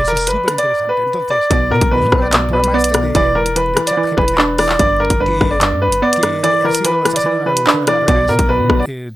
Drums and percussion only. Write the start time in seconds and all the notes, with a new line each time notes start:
0.17 closed hi-hat
0.27 closed hi-hat
0.48 cross-stick, closed hi-hat
0.58 closed hi-hat
1.51 kick, closed hi-hat
1.81 kick, closed hi-hat
2.12 kick, cross-stick
2.33 clap, closed hi-hat
2.64 closed hi-hat
2.84 closed hi-hat
2.94 cross-stick, closed hi-hat
3.15 kick, closed hi-hat
3.46 closed hi-hat
3.56 closed hi-hat
3.77 cross-stick, closed hi-hat
3.87 closed hi-hat
4.18 kick
4.28 closed hi-hat
4.38 clap
4.58 cross-stick, open hi-hat
4.69 clap
4.79 kick, closed hi-hat
5.10 kick, closed hi-hat
5.41 kick, cross-stick
5.61 clap, closed hi-hat
5.92 closed hi-hat
6.13 closed hi-hat
6.23 cross-stick, closed hi-hat
6.44 closed hi-hat
6.75 closed hi-hat
6.85 closed hi-hat
7.05 cross-stick, closed hi-hat
7.16 closed hi-hat
7.57 closed hi-hat
7.67 clap
7.87 cross-stick, closed hi-hat
8.08 kick, closed hi-hat
8.39 kick, closed hi-hat
8.70 kick, cross-stick